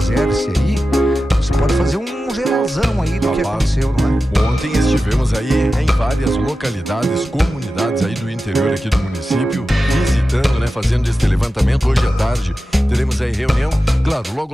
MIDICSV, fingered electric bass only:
0, 0, Header, 1, 2, 480
1, 0, Start_track
1, 0, Key_signature, -4, "major"
1, 0, Tempo, 761421
1, 344, Time_signature, 4, 2, 24, 8
1, 9059, End_track
2, 0, Start_track
2, 0, Title_t, "Fingered electric bass"
2, 0, Program_c, 0, 33
2, 0, Note_on_c, 0, 32, 77
2, 219, Note_off_c, 0, 32, 0
2, 353, Note_on_c, 0, 37, 90
2, 804, Note_off_c, 0, 37, 0
2, 827, Note_on_c, 0, 32, 84
2, 954, Note_off_c, 0, 32, 0
2, 969, Note_on_c, 0, 32, 89
2, 1061, Note_off_c, 0, 32, 0
2, 1072, Note_on_c, 0, 36, 79
2, 1197, Note_off_c, 0, 36, 0
2, 1791, Note_on_c, 0, 34, 77
2, 2012, Note_off_c, 0, 34, 0
2, 2273, Note_on_c, 0, 32, 91
2, 2493, Note_off_c, 0, 32, 0
2, 2516, Note_on_c, 0, 36, 82
2, 2735, Note_off_c, 0, 36, 0
2, 2749, Note_on_c, 0, 36, 70
2, 2876, Note_off_c, 0, 36, 0
2, 2994, Note_on_c, 0, 34, 70
2, 3214, Note_off_c, 0, 34, 0
2, 3234, Note_on_c, 0, 32, 86
2, 3359, Note_off_c, 0, 32, 0
2, 3473, Note_on_c, 0, 36, 75
2, 3599, Note_off_c, 0, 36, 0
2, 3611, Note_on_c, 0, 34, 79
2, 3704, Note_off_c, 0, 34, 0
2, 3712, Note_on_c, 0, 32, 79
2, 4063, Note_off_c, 0, 32, 0
2, 6115, Note_on_c, 0, 32, 100
2, 6335, Note_off_c, 0, 32, 0
2, 6355, Note_on_c, 0, 36, 74
2, 6574, Note_off_c, 0, 36, 0
2, 6589, Note_on_c, 0, 36, 78
2, 6716, Note_off_c, 0, 36, 0
2, 6834, Note_on_c, 0, 34, 76
2, 7054, Note_off_c, 0, 34, 0
2, 7075, Note_on_c, 0, 32, 87
2, 7200, Note_off_c, 0, 32, 0
2, 7316, Note_on_c, 0, 36, 76
2, 7440, Note_off_c, 0, 36, 0
2, 7452, Note_on_c, 0, 34, 74
2, 7544, Note_off_c, 0, 34, 0
2, 7548, Note_on_c, 0, 32, 84
2, 7900, Note_off_c, 0, 32, 0
2, 8031, Note_on_c, 0, 37, 110
2, 8483, Note_off_c, 0, 37, 0
2, 8506, Note_on_c, 0, 32, 86
2, 8634, Note_off_c, 0, 32, 0
2, 8648, Note_on_c, 0, 32, 85
2, 8741, Note_off_c, 0, 32, 0
2, 8752, Note_on_c, 0, 36, 80
2, 8877, Note_off_c, 0, 36, 0
2, 9059, End_track
0, 0, End_of_file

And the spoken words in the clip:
exerce aí. Você pode fazer um geralzão aí do que Rapaz, aconteceu, não é? Ontem estivemos aí em várias localidades, comunidades aí do interior aqui do município, visitando, né, fazendo este levantamento. Hoje à tarde teremos aí reunião. Claro, logo